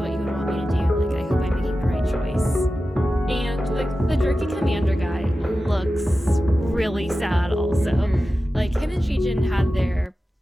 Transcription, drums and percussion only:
0.07 closed hi-hat medium
0.18 closed hi-hat medium
0.27 snare medium
0.27 clap medium
0.27 open hi-hat medium
0.38 closed hi-hat medium
0.48 snare loud
0.48 clap medium
0.48 closed hi-hat medium
0.69 kick medium
0.80 kick medium
0.80 closed hi-hat medium
0.89 closed hi-hat medium
1.00 closed hi-hat medium
1.10 closed hi-hat medium
1.31 kick loud
1.31 closed hi-hat loud
1.42 closed hi-hat medium
1.51 snare medium
1.51 clap medium
1.51 closed hi-hat medium
1.62 closed hi-hat medium
1.72 closed hi-hat medium
1.83 kick loud
1.83 closed hi-hat medium
1.93 closed hi-hat medium
2.04 closed hi-hat medium
2.13 snare loud
2.13 clap medium
2.13 closed hi-hat medium
2.34 kick medium
2.45 kick loud
2.45 closed hi-hat soft
2.55 closed hi-hat medium
2.66 closed hi-hat medium
2.76 closed hi-hat medium
2.96 kick loud
2.96 closed hi-hat loud
3.07 closed hi-hat medium
3.17 closed hi-hat medium
3.28 closed hi-hat medium
3.38 closed hi-hat medium
3.49 closed hi-hat medium
3.58 snare medium
3.58 clap medium
3.58 open hi-hat medium
3.69 closed hi-hat medium
3.79 snare loud
3.79 clap medium
3.79 closed hi-hat medium
4.00 kick medium
4.11 kick medium
4.11 closed hi-hat medium
4.20 snare medium
4.20 closed hi-hat medium
4.31 snare medium
4.31 closed hi-hat medium
4.41 snare loud
4.41 closed hi-hat medium
4.52 snare loud
4.52 closed hi-hat medium
4.62 kick loud
4.62 closed hi-hat medium
4.73 closed hi-hat medium
4.82 kick medium
4.82 closed hi-hat medium
4.93 closed hi-hat medium
5.03 closed hi-hat medium
5.14 closed hi-hat medium
5.24 kick medium
5.24 closed hi-hat medium
5.35 closed hi-hat medium
5.44 snare loud
5.44 clap medium
5.44 closed hi-hat medium
5.65 kick medium
5.76 closed hi-hat soft
5.86 closed hi-hat medium
5.97 closed hi-hat medium
6.07 kick loud
6.07 closed hi-hat medium
6.27 kick loud
6.27 closed hi-hat loud
6.38 closed hi-hat medium
6.48 kick medium
6.48 closed hi-hat medium
6.59 closed hi-hat medium
6.69 closed hi-hat medium
6.80 closed hi-hat medium
6.89 closed hi-hat medium
7.00 closed hi-hat medium
7.10 snare loud
7.10 clap medium
7.10 closed hi-hat medium
7.31 kick medium
7.42 closed hi-hat soft
7.51 closed hi-hat medium
7.62 closed hi-hat medium
7.72 kick loud
7.72 closed hi-hat medium
7.93 kick loud
7.93 closed hi-hat loud
8.04 closed hi-hat medium
8.14 kick medium
8.14 closed hi-hat medium
8.25 closed hi-hat medium
8.34 closed hi-hat medium
8.45 closed hi-hat medium
8.55 kick medium
8.55 closed hi-hat medium
8.66 closed hi-hat medium
8.76 snare loud
8.76 clap medium
8.76 closed hi-hat medium
8.96 kick medium
9.07 closed hi-hat medium
9.17 closed hi-hat medium
9.28 closed hi-hat medium
9.38 kick loud
9.38 closed hi-hat medium
9.58 kick loud
9.58 closed hi-hat loud
9.69 closed hi-hat medium
9.79 kick medium
9.79 closed hi-hat medium
9.90 closed hi-hat medium
10.00 closed hi-hat medium

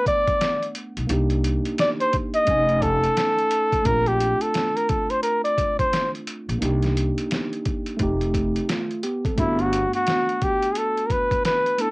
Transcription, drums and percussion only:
0.06 kick medium
0.06 closed hi-hat medium
0.27 kick medium
0.27 closed hi-hat medium
0.41 snare loud
0.41 closed hi-hat medium
0.62 closed hi-hat soft
0.75 closed hi-hat medium
0.97 closed hi-hat medium
1.09 closed hi-hat loud
1.30 closed hi-hat soft
1.44 closed hi-hat medium
1.65 closed hi-hat soft
1.78 snare loud
1.78 closed hi-hat medium
2.00 closed hi-hat soft
2.13 kick medium
2.13 closed hi-hat medium
2.34 closed hi-hat soft
2.47 kick medium
2.47 closed hi-hat medium
2.69 closed hi-hat soft
2.82 kick medium
2.82 closed hi-hat medium
3.04 closed hi-hat soft
3.17 snare loud
3.17 closed hi-hat medium
3.39 closed hi-hat soft
3.51 closed hi-hat medium
3.73 kick medium
3.73 closed hi-hat medium
3.85 kick loud
3.85 closed hi-hat loud
4.06 closed hi-hat soft
4.21 closed hi-hat medium
4.41 closed hi-hat medium
4.54 snare medium
4.54 closed hi-hat medium
4.77 closed hi-hat soft
4.89 kick loud
4.89 closed hi-hat medium
5.10 closed hi-hat soft
5.23 closed hi-hat medium
5.45 closed hi-hat soft
5.58 kick medium
5.58 closed hi-hat medium
5.79 kick medium
5.79 closed hi-hat medium
5.93 snare loud
5.93 closed hi-hat medium
6.15 closed hi-hat soft
6.27 closed hi-hat medium
6.49 closed hi-hat soft
6.62 closed hi-hat loud
6.83 snare soft
6.83 closed hi-hat soft
6.97 closed hi-hat medium
7.18 closed hi-hat medium
7.31 snare loud
7.31 closed hi-hat medium
7.53 closed hi-hat soft
7.65 kick loud
7.65 closed hi-hat medium
7.86 closed hi-hat soft
7.99 kick medium
7.99 closed hi-hat medium
8.21 closed hi-hat soft
8.34 kick medium
8.34 closed hi-hat medium
8.56 closed hi-hat medium
8.69 snare loud
8.69 closed hi-hat medium
8.91 closed hi-hat soft
9.03 closed hi-hat medium
9.25 kick medium
9.25 closed hi-hat medium
9.38 kick loud
9.38 closed hi-hat medium
9.59 closed hi-hat soft
9.73 closed hi-hat medium
9.93 closed hi-hat soft
10.07 snare loud
10.07 closed hi-hat medium
10.29 closed hi-hat soft
10.42 kick medium
10.42 closed hi-hat medium
10.62 closed hi-hat soft
10.75 closed hi-hat medium
10.97 closed hi-hat soft
11.10 kick medium
11.10 closed hi-hat medium
11.31 kick medium
11.31 closed hi-hat soft
11.45 snare loud
11.45 closed hi-hat medium
11.66 closed hi-hat soft
11.78 closed hi-hat medium

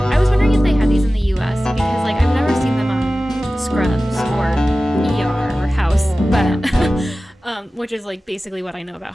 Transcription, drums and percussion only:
0.12 open hi-hat medium
0.53 closed hi-hat soft
0.80 open hi-hat soft
0.95 open hi-hat soft
1.22 kick medium
1.36 ride medium
1.77 hi-hat pedal medium
1.77 ride medium
2.05 ride soft
2.20 ride medium
2.47 snare soft
2.61 ride medium
3.01 ride soft
3.29 snare soft
3.43 hi-hat pedal soft
3.43 ride medium
3.70 ride soft
3.84 ride medium
3.98 snare soft
4.12 snare soft
4.25 hi-hat pedal medium
4.25 ride medium
4.53 ride soft
4.67 ride soft
5.09 ride medium
5.50 ride soft
5.90 hi-hat pedal soft
5.90 ride medium
6.18 ride soft
6.32 kick medium
6.32 snare medium
6.73 kick medium
6.73 snare medium
6.73 crash medium

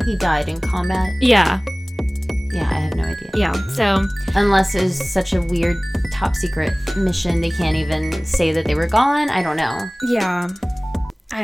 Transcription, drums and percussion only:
0.00 kick loud
0.20 finger snap medium
0.20 snare loud
0.20 closed hi-hat medium
0.42 closed hi-hat medium
0.49 closed hi-hat medium
0.56 closed hi-hat medium
0.63 kick loud
0.63 closed hi-hat medium
0.70 closed hi-hat medium
0.77 closed hi-hat medium
0.95 kick medium
0.95 closed hi-hat medium
1.25 cross-stick medium
1.25 closed hi-hat medium
1.45 finger snap medium
1.45 snare loud
1.45 closed hi-hat medium
1.67 cross-stick loud
1.88 closed hi-hat medium
1.99 kick medium
2.09 closed hi-hat soft
2.16 closed hi-hat medium
2.22 closed hi-hat medium
2.29 kick loud
2.61 kick loud
2.92 kick loud
3.34 kick loud
3.54 finger snap medium
3.54 snare loud
3.96 kick loud
3.96 closed hi-hat medium
4.03 closed hi-hat medium
4.10 closed hi-hat medium
4.28 kick medium
4.28 closed hi-hat medium
4.59 cross-stick medium
4.59 closed hi-hat medium
4.79 finger snap medium
4.79 snare loud
4.79 closed hi-hat medium
5.00 cross-stick loud
5.21 closed hi-hat medium
5.32 kick loud
5.42 closed hi-hat soft
5.49 closed hi-hat medium
5.56 closed hi-hat medium
5.63 kick loud
5.63 closed hi-hat medium
5.95 kick medium
5.95 closed hi-hat medium
6.25 kick medium
6.25 closed hi-hat medium
6.46 closed hi-hat medium
6.67 kick loud
6.87 finger snap medium
6.87 snare loud
6.87 closed hi-hat medium
7.09 closed hi-hat medium
7.16 closed hi-hat medium
7.23 closed hi-hat medium
7.30 kick loud
7.30 closed hi-hat medium
7.37 closed hi-hat medium
7.43 closed hi-hat medium
7.61 kick medium
7.61 closed hi-hat medium
7.92 cross-stick medium
7.92 closed hi-hat medium
8.12 finger snap loud
8.12 snare loud
8.12 closed hi-hat medium
8.34 cross-stick loud
8.54 closed hi-hat medium
8.66 kick medium
8.75 closed hi-hat soft
8.82 closed hi-hat medium
8.89 closed hi-hat medium
8.96 closed hi-hat medium
9.28 closed hi-hat medium
9.59 closed hi-hat medium
9.80 closed hi-hat medium
10.20 finger snap medium
10.20 snare loud
10.20 closed hi-hat medium
10.42 closed hi-hat medium
10.49 closed hi-hat medium
10.56 closed hi-hat medium
10.63 kick loud
10.63 closed hi-hat medium
10.70 closed hi-hat medium
10.77 closed hi-hat medium
10.95 kick medium
10.95 closed hi-hat medium

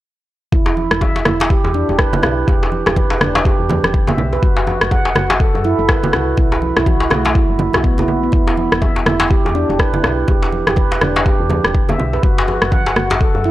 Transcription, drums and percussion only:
0.52 kick loud
0.52 muted conga medium
0.66 djembe slap medium
0.66 djembe tone medium
0.77 high conga medium
0.91 cross-stick medium
1.01 kick loud
1.01 muted conga soft
1.01 djembe tone medium
1.01 high conga medium
1.16 djembe slap medium
1.25 cross-stick medium
1.25 djembe tone medium
1.25 low conga medium
1.40 muted conga medium
1.40 djembe slap loud
1.50 kick loud
1.64 djembe tone medium
1.74 muted conga soft
1.89 djembe tone medium
1.99 kick loud
1.99 cross-stick medium
2.13 muted conga medium
2.13 low conga loud
2.23 cross-stick medium
2.23 djembe tone medium
2.48 kick loud
2.48 muted conga medium
2.48 djembe tone medium
2.63 djembe slap medium
2.72 high conga medium
2.86 cross-stick medium
2.86 djembe tone medium
2.96 kick loud
2.96 muted conga soft
2.96 high conga loud
3.10 djembe slap medium
3.10 djembe tone medium
3.21 cross-stick medium
3.21 low conga medium
3.35 djembe slap loud
3.35 muted conga medium
3.45 kick loud
3.45 djembe tone medium
3.69 muted conga soft
3.69 djembe tone medium
3.69 high conga loud
3.69 low conga medium
3.84 cross-stick medium
3.84 high conga medium
3.94 kick loud
4.07 muted conga medium
4.07 djembe tone medium
4.07 low conga loud
4.18 low conga loud
4.33 djembe tone medium
4.43 kick loud
4.43 muted conga soft
4.57 djembe slap medium
4.67 high conga medium
4.67 djembe tone medium
4.81 cross-stick medium
4.91 kick loud
4.91 muted conga soft
4.91 high conga medium
4.91 djembe tone medium
5.05 djembe slap medium
5.15 cross-stick medium
5.15 low conga medium
5.30 djembe slap loud
5.30 muted conga soft
5.30 djembe tone medium
5.40 kick loud
5.55 djembe tone medium
5.64 muted conga soft
5.89 kick loud
5.89 cross-stick loud
5.89 djembe tone loud
6.03 muted conga medium
6.03 low conga loud
6.13 cross-stick medium
6.13 djembe tone medium
6.37 kick loud
6.37 muted conga soft
6.52 djembe slap medium
6.52 djembe tone medium
6.62 high conga medium
6.77 cross-stick medium
6.77 djembe tone medium
6.86 kick loud
6.86 muted conga soft
6.86 high conga medium
7.00 djembe slap medium
7.11 cross-stick medium
7.11 djembe tone loud
7.11 low conga medium
7.25 muted conga medium
7.25 djembe slap loud
7.35 kick loud
7.35 djembe tone medium
7.59 muted conga soft
7.59 high conga medium
7.59 low conga medium
7.73 cross-stick medium
7.73 high conga medium
7.73 djembe tone loud
7.84 kick loud
7.98 muted conga soft
7.98 djembe tone medium
7.98 low conga medium
8.08 low conga medium
8.32 kick loud
8.32 muted conga soft
8.47 djembe slap medium
8.47 djembe tone medium
8.57 high conga medium
8.72 cross-stick medium
8.82 kick loud
8.82 muted conga soft
8.82 djembe tone medium
8.82 high conga medium
8.96 djembe slap medium
9.06 cross-stick medium
9.06 djembe tone medium
9.06 low conga medium
9.20 djembe slap loud
9.20 muted conga soft
9.30 kick loud
9.46 djembe tone loud
9.55 muted conga soft
9.70 djembe tone medium
9.79 kick loud
9.79 cross-stick medium
9.94 muted conga soft
9.94 low conga medium
10.04 cross-stick medium
10.04 djembe tone medium
10.28 kick loud
10.28 muted conga soft
10.28 djembe tone medium
10.43 djembe slap medium
10.52 high conga medium
10.67 cross-stick medium
10.67 djembe tone medium
10.76 kick loud
10.76 muted conga soft
10.76 high conga medium
10.91 djembe slap medium
10.91 djembe tone medium
11.01 cross-stick medium
11.01 low conga medium
11.16 muted conga soft
11.16 djembe slap medium
11.26 kick loud
11.26 djembe tone medium
11.50 muted conga soft
11.50 djembe tone medium
11.50 high conga medium
11.50 low conga medium
11.64 cross-stick medium
11.64 high conga medium
11.75 kick loud
11.89 muted conga soft
11.89 djembe tone medium
11.89 low conga medium
12.00 low conga medium
12.13 djembe tone medium
12.23 kick loud
12.23 muted conga medium
12.38 djembe slap medium
12.48 high conga medium
12.48 djembe tone medium
12.62 cross-stick medium
12.72 kick loud
12.72 muted conga soft
12.72 djembe tone medium
12.72 high conga medium
12.86 djembe slap medium
12.96 cross-stick medium
12.96 low conga medium
13.10 muted conga medium
13.10 djembe slap loud
13.10 djembe tone medium
13.21 kick loud
13.35 djembe tone medium
13.44 muted conga soft

